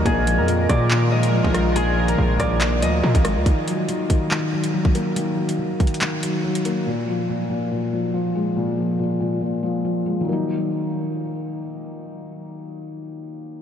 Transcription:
<<
  \new Staff \with { instrumentName = "Harp" } { \time 4/4 \key ees \minor \tempo 4 = 141 aes'8. bes'8. d''4 ees''4. | aes'8. bes'8. d''4 ees''4. | r1 | r1 |
r1 | r1 | r1 | r1 | }
  \new Staff \with { instrumentName = "Analog synth pad" } { \time 4/4 \key ees \minor <ees aes f' bes'>1~ | <ees aes f' bes'>1 | r1 | r1 |
r1 | r1 | r1 | r1 | }
  \new Staff \with { instrumentName = "Felt piano" } { \clef bass \time 4/4 \key ees \minor bes,8 f8 bes,8 bes,8 bes,8 f8 f8 aes8 | bes,8 f8 bes,8 bes,8 bes,8 f8 f8 aes8 | ees8 ges8 ees8 ees8 ees8 ges8 ges8 bes8 | ees8 ges8 ees8 ees8 ees8 ges8 ges8 bes8 |
bes,8 f8 bes,8 bes,8 bes,8 f8 f8 aes8 | bes,8 f8 bes,8 bes,8 bes,8 f8 f8 aes8 | <ees ges bes ees'>1~ | <ees ges bes ees'>1 | }
  \new Staff \with { instrumentName = "808-style bass" } { \clef bass \time 4/4 \key ees \minor bes,,8. f,8. bes,4.~ bes,16 bes,,8.~ | bes,,4 bes,,8 bes,,4 d,8 bes,16 aes,,8 d,16 | r1 | r1 |
r1 | r1 | r1 | r1 | }
  \new DrumStaff \with { instrumentName = "Drums" } \drummode { \time 4/4 <hh bd>8 hh8 hh8 <hh bd ss>8 hc8. hh16 r16 bd16 <hh ss>8 | hh8. hh16 r8 <hh bd ss>8 <hc hh>8 hh8 r16 <hh bd>16 <hh ss>8 | <hh bd>8 hh8 hh8 <hh bd>8 hc8. hh16 r16 bd16 hh8 | hh8. hh16 \tuplet 3/2 { r16 r16 r16 <hh bd>16 hh16 hh16 } <hc hh>8 hh8 r16 hh16 hh8 |
r4 r4 r4 r4 | r4 r4 r4 r4 | r4 r4 r4 r4 | r4 r4 r4 r4 | }
>>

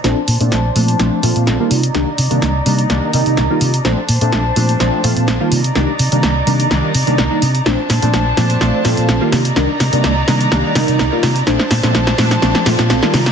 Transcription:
<<
  \new Staff \with { instrumentName = "Violin section" } { \time 4/4 \key bes \major \tempo 4 = 126 <d' c'' a''>2.~ <d' c'' a''>8 <ees' d'' bes''>8~ | <ees' d'' bes''>1 | <d' c'' a''>2.~ <d' c'' a''>8 <ees' d'' bes''>8~ | <ees' d'' bes''>1 |
<d' c'' a''>2.~ <d' c'' a''>8 <ees' d'' bes''>8~ | <ees' d'' bes''>1 | <d' c'' a''>2.~ <d' c'' a''>8 <ees' d'' bes''>8 | }
  \new Staff \with { instrumentName = "Analog polysynth" } { \time 4/4 \key bes \major <f a c' d'>16 r8 <f a c' d'>8 r16 <f a c' d'>8 <f a c' d'>8 <f a c' f'>8. <ees g bes f'>8 r16 | <ees g bes d'>16 r8 <ees g bes d'>8 r16 <ees g bes d'>8 <ees g bes d'>8 <ees g bes ees'>8. <ees g bes f'>8 r16 | <f a c' d'>16 r8 <f a c' d'>8 r16 <f a c' d'>8 <f a c' d'>8 <f a c' f'>8. <ees g bes f'>8 r16 | <ees g bes d'>16 r8 <ees g bes d'>8 r16 <ees g bes d'>8 <ees g bes d'>8 r16 <ees g bes d'>8 <ees g bes d'>16 r8 |
<f a c' d'>16 r8 <f a c' d'>8 r16 <f a c' d'>8 <f a c' d'>8 <f a c' f'>8. <ees g bes f'>8 r16 | <ees g bes d'>16 r8 <ees g bes d'>8 r16 <ees g bes d'>8 <ees g bes d'>8 <ees g bes ees'>8. <ees g bes f'>8 r16 | <f a c' d'>16 r8 <f a c' d'>8 r16 <f a c' d'>8 <f a c' d'>8 <f a c' f'>8. <ees g bes f'>8 r16 | }
  \new Staff \with { instrumentName = "Fingered electric bass" } { \clef bass \time 4/4 \key bes \major bes,,16 r16 bes,16 bes,16 bes,,16 r16 bes,16 r16 bes,,16 r16 bes,16 bes,16 bes,,16 r16 c16 r16 | c,16 r16 c16 c16 c,16 r16 c16 r16 c,16 r16 c16 c16 c,16 r16 c16 r16 | bes,,16 r16 bes,16 bes,16 bes,,16 r16 bes,16 r16 bes,,16 r16 bes,16 bes,16 bes,,16 r16 c16 r16 | c,16 r16 c16 c16 c,16 r16 c16 r16 c,16 r16 c16 c16 c,16 r16 c16 r16 |
bes,,16 r16 bes,16 bes,16 bes,,16 r16 bes,16 r16 bes,,16 r16 bes,16 bes,16 bes,,16 r16 c16 r16 | c,16 r16 c16 c16 c,16 r16 c16 r16 c,16 r16 c16 c16 c,16 r16 c16 r16 | bes,,16 r16 bes,16 bes,16 bes,,16 r16 bes,16 r16 bes,,16 r16 bes,16 bes,16 bes,,16 r16 c16 r16 | }
  \new DrumStaff \with { instrumentName = "Drums" } \drummode { \time 4/4 <hh sn>8 hho16 hh16 <hh sn>8 hho16 hh16 <hh sn>8 hho16 hh16 <hh sn>8 hho16 hh16 | <hh sn>8 hho16 hh16 <hh sn>8 hho16 hh16 <hh sn>8 hho16 hh16 <hh sn>8 hho16 hh16 | <hh sn>8 hho16 hh16 <hh sn>8 hho16 hh16 <hh sn>8 hho16 hh16 <hh sn>8 hho16 hh16 | <hh sn>8 hho16 hh16 <hh sn>8 hho16 hh16 <hh sn>8 hho16 hh16 <hh sn>8 hho16 hh16 |
<hh sn>8 <hho sn>16 hh16 <hh sn>8 <hho sn>16 hh16 <hh sn>8 <hho sn>16 hh16 <hh sn>8 <hho sn>16 hh16 | <hh sn>8 <hho sn>16 hh16 <hh sn>8 <hho sn>16 hh16 <hh sn>8 <hho sn>16 hh16 <hh sn>8 <hho sn>16 hh16 | <hh sn>16 sn16 <hho sn>16 <hh sn>16 <hh sn>16 sn16 <hho sn>16 <hh sn>16 <hh sn>16 sn16 <hho sn>16 <hh sn>16 <hh sn>16 sn16 <hho sn>16 <hh sn>16 | }
>>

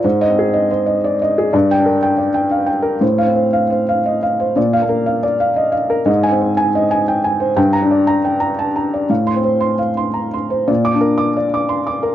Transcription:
<<
  \new Staff \with { instrumentName = "Felt piano" } { \time 3/4 \key bes \major \tempo 4 = 119 << { \tuplet 3/2 { r8 ees''4 } r2 | \tuplet 3/2 { r8 g''4 } r2 | \tuplet 3/2 { r8 f''4 } r2 | \tuplet 3/2 { r8 f''4 } r2 |
\tuplet 3/2 { r8 aes''4 } r2 | \tuplet 3/2 { r8 bes''4 } r2 | \tuplet 3/2 { r8 c'''4 } r2 | \tuplet 3/2 { r8 d'''4 } r2 | } \\ { \tuplet 3/2 { c''4 aes'8 ees''8 c''8 ees''8 d''8 ees''8 aes'8 } | \tuplet 3/2 { d''4 bes'8 g''8 d''8 g''8 f''8 g''8 bes'8 } | \tuplet 3/2 { c''4 c''8 f''8 c''8 f''8 ees''8 f''8 c''8 } | \tuplet 3/2 { d''4 bes'8 f''8 d''8 f''8 ees''8 f''8 bes'8 } |
\tuplet 3/2 { ees''4 c''8 aes''8 ees''8 aes''8 g''8 aes''8 c''8 } | \tuplet 3/2 { g''4 d''8 bes''8 g''8 bes''8 a''8 bes''8 d''8 } | \tuplet 3/2 { f''4 c''8 c'''8 f''8 c'''8 bes''8 c'''8 c''8 } | \tuplet 3/2 { d''4 bes'8 d'''8 d''8 d'''8 c'''8 d'''8 bes'8 } | } >> }
  \new Staff \with { instrumentName = "Felt piano" } { \clef bass \time 3/4 \key bes \major aes,8 c'4 r4. | g,8 d'4 r4. | a,8 c'4 r4. | bes,8 bes4 r4. |
aes,8 c'4 r4. | g,8 d'4 r4. | a,8 c'4 r4. | bes,8 d'4 r4. | }
>>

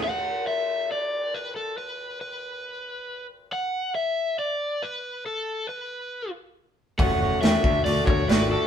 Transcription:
<<
  \new Staff \with { instrumentName = "String machine" } { \time 4/4 \key d \lydian \tempo 4 = 138 << { r1 | r1 | r1 | r1 |
<cis'' cis'''>4. <d'' d'''>2~ <d'' d'''>8 | } \\ { r1 | r1 | r1 | r1 |
<a' fis''>1 | } >> }
  \new Staff \with { instrumentName = "Overdriven electric guitar" } { \time 4/4 \key d \lydian fis''4 e''4 d''4 b'8 a'8 | b'4 b'2~ b'8 r8 | fis''4 e''4 d''4 b'4 | a'4 b'4. r4. |
fis''4 e''4 d''8 cis''8 b'8 a'8 | }
  \new Staff \with { instrumentName = "Clean electric guitar" } { \time 4/4 \key d \lydian r1 | r1 | r1 | r1 |
<a cis' fis'>8 <cis' fis'>8 <a cis' fis'>8 <a d' fis'>8 <a d' fis'>8 <d' fis'>8 <a d' fis'>8 <d' fis'>8 | }
  \new Staff \with { instrumentName = "Picked electric bass" } { \clef bass \time 4/4 \key d \lydian r1 | r1 | r1 | r1 |
fis,,8 fis,,8 e,8 d,8 d,8 d,8 gis,,4 | }
  \new DrumStaff \with { instrumentName = "Drums" } \drummode { \time 4/4 r4 r4 r4 r4 | r4 r4 r4 r4 | r4 r4 r4 r4 | r4 r4 r4 r4 |
<hho bd>4 <hho sn>8 bd8 hho8 bd8 <hho sn>4 | }
>>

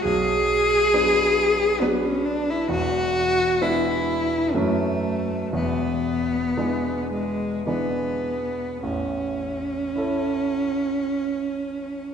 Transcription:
<<
  \new Staff \with { instrumentName = "Cello" } { \time 3/4 \key a \major \tempo 4 = 59 gis'2 b16 cis'16 d'16 e'16 | fis'4 e'4 a4 | b4. gis8 b4 | cis'2. | }
  \new Staff \with { instrumentName = "Grand piano" } { \time 3/4 \key a \major r2. | r2. | r2. | r4 <e' a' cis''>2 | }
  \new Staff \with { instrumentName = "Grand piano" } { \clef bass \time 3/4 \key a \major b,,4 <fis b d'>4 <fis b d'>4 | <e,, e,>4 <gis b d'>4 <fis, e a cis'>4 | <e,, e,>4 <e gis d'>4 <e gis d'>4 | <a,, e,>2. | }
>>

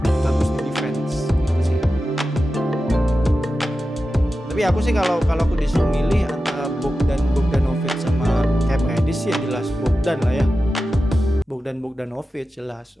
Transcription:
<<
  \new Staff \with { instrumentName = "Synth keys" } { \time 4/4 \key d \minor \tempo 4 = 84 <d a e' f' g' c''>2.~ <d a e' f' g' c''>8 <d a e' f' g' c''>8 | <bes, bes d' a' c''>1 | <e b fis' gis' d''>2.~ <e b fis' gis' d''>8 <a, a e' g' cis'' d''>8~ | <a, a e' g' cis'' d''>2.~ <a, a e' g' cis'' d''>8 r8 | }
  \new Staff \with { instrumentName = "Ambient pad" } { \time 4/4 \key d \minor <d c' d' g' e''>1 | <bes d' a'>1 | <e b gis'>2.~ <e b gis'>8 <a g'>8~ | <a g'>1 | }
  \new Staff \with { instrumentName = "Analog synth bass" } { \clef bass \time 4/4 \key d \minor d,8. r8. a,,16 a,,16 e,8 c,16 r4 r16 | bes,,8. r8. bes,,16 bes,,16 r16 c,16 c,8 r16 bes,,16 ees,,8 | e,,8. r8. e,,16 e,,16 b,,8 gis,,16 r8. a,,8~ | a,,8 r4 a,,16 a,,16 r16 bes,,16 bes,,8 r16 a,,16 cis,8 | }
  \new DrumStaff \with { instrumentName = "Drums" } \drummode { \time 4/4 <cymc hh bd>16 hh16 <hh bd>16 <hh ss>16 <hc hh>16 hh16 hh16 <hh bd>16 hh16 hh16 bd8 <hc hh>16 <hh bd>16 hh16 ss16 | hh16 hh16 <hh bd>16 <hh ss>16 <hc hh>16 hh16 hh16 <hh bd>16 hh16 hh16 bd8 <hc hh>16 <hh bd>16 <hh bd>16 ss16 | <hh bd>16 hh16 <hh bd>16 <hh ss>16 <hc hh>16 hh16 hh16 <hh bd>16 hh16 hh16 bd8 <hc hh>16 <hh bd>16 hh16 ss16 | hh16 hh16 <hh bd>16 hh16 <hc hh>16 hh16 hho16 <hh bd>16 hh16 <hh bd>16 bd8 <hc hh>16 <hh bd>16 <hho bd>8 | }
>>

